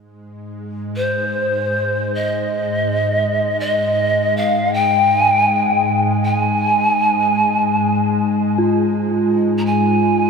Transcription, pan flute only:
0, 0, Header, 1, 2, 480
1, 0, Start_track
1, 0, Key_signature, -4, "major"
1, 0, Tempo, 500000
1, 9884, End_track
2, 0, Start_track
2, 0, Title_t, "Pan flute"
2, 0, Program_c, 0, 75
2, 923, Note_on_c, 0, 72, 67
2, 2062, Note_on_c, 0, 75, 68
2, 2077, Note_off_c, 0, 72, 0
2, 3451, Note_off_c, 0, 75, 0
2, 3457, Note_on_c, 0, 75, 75
2, 4193, Note_on_c, 0, 77, 71
2, 4207, Note_off_c, 0, 75, 0
2, 4547, Note_on_c, 0, 79, 83
2, 4562, Note_off_c, 0, 77, 0
2, 5745, Note_off_c, 0, 79, 0
2, 6001, Note_on_c, 0, 80, 78
2, 7636, Note_off_c, 0, 80, 0
2, 9202, Note_on_c, 0, 82, 55
2, 9269, Note_on_c, 0, 80, 73
2, 9284, Note_off_c, 0, 82, 0
2, 9884, Note_off_c, 0, 80, 0
2, 9884, End_track
0, 0, End_of_file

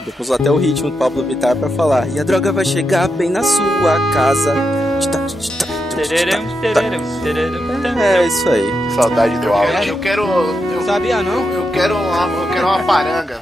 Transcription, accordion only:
0, 0, Header, 1, 2, 480
1, 0, Start_track
1, 0, Tempo, 756620
1, 251, Time_signature, 6, 3, 24, 8
1, 8381, End_track
2, 0, Start_track
2, 0, Title_t, "Accordion"
2, 0, Program_c, 0, 21
2, 2164, Note_on_c, 0, 68, 94
2, 2885, Note_on_c, 0, 61, 74
2, 2906, Note_off_c, 0, 68, 0
2, 3340, Note_off_c, 0, 61, 0
2, 3602, Note_on_c, 0, 63, 50
2, 3827, Note_off_c, 0, 63, 0
2, 3853, Note_on_c, 0, 64, 56
2, 4577, Note_on_c, 0, 68, 64
2, 4591, Note_off_c, 0, 64, 0
2, 5026, Note_off_c, 0, 68, 0
2, 5049, Note_on_c, 0, 71, 76
2, 5776, Note_on_c, 0, 63, 53
2, 5790, Note_off_c, 0, 71, 0
2, 6227, Note_off_c, 0, 63, 0
2, 6493, Note_on_c, 0, 64, 61
2, 6715, Note_off_c, 0, 64, 0
2, 6731, Note_on_c, 0, 66, 68
2, 7452, Note_on_c, 0, 68, 75
2, 7473, Note_off_c, 0, 66, 0
2, 7923, Note_on_c, 0, 66, 70
2, 7946, Note_off_c, 0, 68, 0
2, 8381, Note_off_c, 0, 66, 0
2, 8381, End_track
0, 0, End_of_file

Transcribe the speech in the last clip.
Dá pra usar até o ritmo do Pablo Vittar pra falar. E a droga vai chegar bem na sua casa. Tererum, tererum, tererum, É tam. isso aí. Saudade do áudio. eu quero. Eu, Sabia não? eu, eu quero uma, eu quero uma paranga.